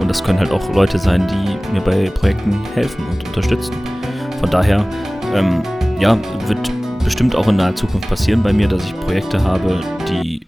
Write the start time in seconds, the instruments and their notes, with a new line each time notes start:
Already playing: nylon-string guitar B2 B3 D4 G4, cavaquinho D4 G4 B4 E5
0.00 trombone E4, pandeiro, tamborim, shaker
0.14 nylon-string guitar E3, cavaquinho D4 G4 B4 E5, pandeiro
0.26 nylon-string guitar G3 B3 E4, trombone D4, cavaquinho G4 B4 E5, pandeiro, tamborim, shaker
0.44 nylon-string guitar C3, cavaquinho E4 B4 C5, trombone G4, pandeiro, tamborim, shaker, surdo
0.48 cavaquinho G5
0.59 nylon-string guitar G3 B3 E4, trombone F#4, cavaquinho B4 C5 G5, pandeiro, shaker
0.73 muted cavaquinho stroke, pandeiro, shaker, surdo
0.86 trombone E4, cavaquinho B4 C5 G5, pandeiro, tamborim, shaker
1.04 nylon-string guitar G2 G3 B3 E4, pandeiro, tamborim, shaker, surdo
1.18 trombone E4, cavaquinho B4 C5 G5, pandeiro, shaker
1.32 cavaquinho E4 B4 C5 G5, pandeiro, tamborim
1.45 nylon-string guitar A3 C4 F#4, trombone C4, cavaquinho B4 C5 G5, pandeiro, tamborim, shaker
1.63 nylon-string guitar D3, trombone A3, cavaquinho D4 C5 D5 F#5, pandeiro, tamborim, shaker, surdo
1.79 nylon-string guitar A3 C4 F#4, cavaquinho C5 D5 F#5, pandeiro, shaker
1.92 muted cavaquinho stroke, pandeiro, tamborim, shaker
2.06 cavaquinho C5 D5 F#5, pandeiro, shaker
2.23 nylon-string guitar A2 A3 C4 F#4, cavaquinho D4 C5 D5 F#5, pandeiro, shaker, surdo
2.39 pandeiro, tamborim, shaker
2.51 nylon-string guitar D3, cavaquinho D4 C5 D5 F#5, pandeiro, shaker
2.65 nylon-string guitar G3 B3 F#4, cavaquinho C5 D5 F#5, pandeiro, tamborim, shaker
2.82 nylon-string guitar D3, cavaquinho F#4 G4 B4 D5, pandeiro, tamborim, shaker, surdo
2.98 nylon-string guitar G3 B3 F#4, cavaquinho G4 B4 D5, pandeiro, shaker
3.11 muted cavaquinho stroke, pandeiro, surdo
3.25 cavaquinho G4 B4 D5, pandeiro, tamborim, shaker
3.42 nylon-string guitar B2 D3 G3 B3 F#4, pandeiro, tamborim, shaker, surdo
3.57 cavaquinho G4 B4 D5, pandeiro, shaker
3.70 cavaquinho F#4 G4 B4 D5, pandeiro, tamborim, shaker
3.84 nylon-string guitar G3 B3 E4, cavaquinho G4 B4 D5, pandeiro, tamborim, shaker
4.01 nylon-string guitar C3, trombone B3, cavaquinho E4 B4 C5 G5, pandeiro, tamborim, shaker, surdo
4.17 trombone D4, cavaquinho B4 C5 G5, pandeiro, shaker
4.30 muted cavaquinho stroke, pandeiro, tamborim, shaker
4.44 nylon-string guitar G3 B3 E4, trombone D4, cavaquinho B4 C5 G5, pandeiro, shaker
4.61 nylon-string guitar G2 G3, cavaquinho E4 B4 C5 G5, pandeiro, shaker, surdo
4.78 trombone E4, pandeiro, tamborim, shaker
4.90 nylon-string guitar C3 G3 B3 E4, cavaquinho E4 B4 C5 G5, pandeiro, shaker
5.03 trombone D4, cavaquinho B4 C5 G5, pandeiro, tamborim, shaker
5.20 nylon-string guitar A#2 F#3 C#4 E4, cavaquinho F#4 A#4 C#5 E5, trombone F#4, pandeiro, tamborim, shaker, surdo
5.36 trombone E4, cavaquinho A#4 C#5 E5, pandeiro, shaker
5.50 nylon-string guitar F#3 C#4 E4, muted cavaquinho stroke, pandeiro
5.63 trombone F#4, cavaquinho A#4 C#5 E5, pandeiro, tamborim, shaker
5.81 nylon-string guitar A#2 F#3, pandeiro, tamborim, shaker, surdo
5.97 nylon-string guitar F#3 C#4, trombone D#4, cavaquinho A#4 C#5 E5, pandeiro, shaker
6.09 cavaquinho F#4 A#4 C#5 E5, pandeiro, tamborim, shaker
6.24 trombone C#4, cavaquinho A#4 C#5 E5, pandeiro, tamborim, shaker
6.40 nylon-string guitar B2 A3 D#4 F#4, trombone B3, cavaquinho D#4 A4 B4 D#5, pandeiro, tamborim, shaker, surdo
6.56 nylon-string guitar A3 D#4 F#4, cavaquinho A4 B4 D#5, pandeiro, shaker
6.69 muted cavaquinho stroke, pandeiro, tamborim
6.83 cavaquinho A4 B4 D#5, pandeiro, shaker
7.00 nylon-string guitar F#3 A3 D#4 F#4, cavaquinho D#4 A4 B4 D#5, pandeiro, shaker, surdo
7.16 pandeiro, tamborim, shaker
7.29 nylon-string guitar B3, cavaquinho D#4 A4 B4 D#5, pandeiro
7.43 nylon-string guitar A3 D#4 F#4, cavaquinho A4 B4 D#5, pandeiro, tamborim, shaker
7.60 nylon-string guitar B2 F#3, cavaquinho D#4 A4 B4 D#5, pandeiro, tamborim, shaker, surdo
7.75 nylon-string guitar A3 D#4 F#4, cavaquinho A4 B4 D#5, pandeiro, shaker
7.88 muted cavaquinho stroke, pandeiro, shaker, surdo
8.02 cavaquinho A4 B4 D#5, pandeiro, tamborim, shaker
8.19 nylon-string guitar F#3 A3 D#4 F#4, surdo, pandeiro, shaker
8.35 cavaquinho A4 B4 D#5, surdo, pandeiro, shaker
8.48 nylon-string guitar F#3, cavaquinho D#4 A4 B4 D#5, pandeiro, shaker, surdo
8.62 nylon-string guitar G3 D4 F#4, cavaquinho A4 B4 D#5, pandeiro, shaker, surdo
8.79 nylon-string guitar E3, trombone B3, cavaquinho E4 G4 B4 D5, pandeiro, tamborim, shaker, surdo
8.95 trombone D4, cavaquinho G4 B4 D5, pandeiro, shaker
9.07 nylon-string guitar G3 D4 F#4, muted cavaquinho stroke, pandeiro, tamborim, shaker
9.22 trombone D4, cavaquinho G4 B4 D5, pandeiro, shaker
9.38 nylon-string guitar B2, cavaquinho E4 G4 B4, pandeiro, shaker, surdo
9.42 cavaquinho D5
9.54 nylon-string guitar G3 D4 F#4, trombone E4, pandeiro, tamborim, shaker
9.68 nylon-string guitar E3, cavaquinho E4 G4 B4 D5, pandeiro
9.82 trombone D4, cavaquinho G4 B4 D5, pandeiro, tamborim, shaker
9.98 nylon-string guitar E3 A3 D4 E4, cavaquinho E4 A4 C5 E5, trombone G4, pandeiro, tamborim, shaker, surdo
10.14 trombone F#4, cavaquinho A4 C5 E5, pandeiro, shaker